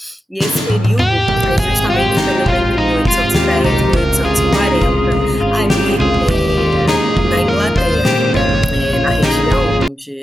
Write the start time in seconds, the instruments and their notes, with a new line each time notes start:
0.40 snare
0.55 snare
0.70 high tom
0.85 high tom
0.99 electric slide guitar G4, mid tom
1.28 floor tom
1.43 floor tom
1.57 fingered electric bass G#1, tonewheel organ G#3 C4 G4, electric slide guitar G#4, kick, floor tom
1.88 clean electric guitar F4, electric slide guitar G4
2.02 floor tom
2.17 clean electric guitar D#4, snare
2.46 fingered electric bass A#1, clean electric guitar F4, electric slide guitar F4, kick, floor tom
2.78 electric slide guitar D#4
3.05 fingered electric bass G#1, clean electric guitar F4, electric slide guitar F4, kick
3.34 fingered electric bass D#2, clean electric guitar G4, snare
3.64 fingered electric bass C2, clean electric guitar D#4, electric slide guitar G4, floor tom
3.79 floor tom
3.93 fingered electric bass C#2, tonewheel organ C4 C#4 F4, electric slide guitar A#4, kick, floor tom
4.23 clean electric guitar F4, electric slide guitar G#4
4.38 fingered electric bass C#2, floor tom
4.52 clean electric guitar D#4, snare
4.81 fingered electric bass C2, clean electric guitar F4, kick, floor tom
5.12 floor tom
5.41 fingered electric bass G#1, clean electric guitar F4
5.70 clean electric guitar G4, snare
5.99 fingered electric bass C#2, clean electric guitar F4, electric slide guitar G#4, floor tom
6.14 floor tom
6.28 fingered electric bass D#2, tonewheel organ D#3 G#3 A#3 C#4, electric slide guitar G4, kick, floor tom
6.58 clean electric guitar F4
6.73 floor tom
6.88 clean electric guitar D#4, electric slide guitar G#4, snare
7.17 fingered electric bass F2, clean electric guitar F4, kick, floor tom
7.48 electric slide guitar A#4
7.76 fingered electric bass D#2, clean electric guitar F4, electric slide guitar C5, kick
8.05 fingered electric bass A#2, clean electric guitar G4, snare
8.34 fingered electric bass G#1, clean electric guitar F4, electric slide guitar C#5, floor tom
8.49 floor tom
8.63 fingered electric bass A#1, tonewheel organ F3, kick, floor tom
8.93 clean electric guitar F4
9.08 fingered electric bass A#1, floor tom
9.23 clean electric guitar D#4, electric slide guitar G#4, snare
9.52 fingered electric bass G#1, clean electric guitar F4, kick, floor tom
9.81 electric slide guitar F4, floor tom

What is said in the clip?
e esse período é justamente o período entre 1810 e 1840, ali é, na Inglaterra, né? É, na região onde